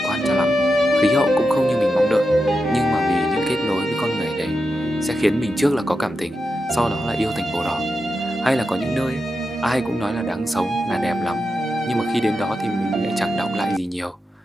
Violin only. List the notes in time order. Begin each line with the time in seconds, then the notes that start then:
Already playing: D#5
0.23 D5
1.27 C5
2.47 G#4
2.65 G4
3.37 A#4
4.46 D#4
6.34 G5
6.70 F5
8.82 D#5
10.55 G#5
10.91 G5
12.93 F5
13.63 G5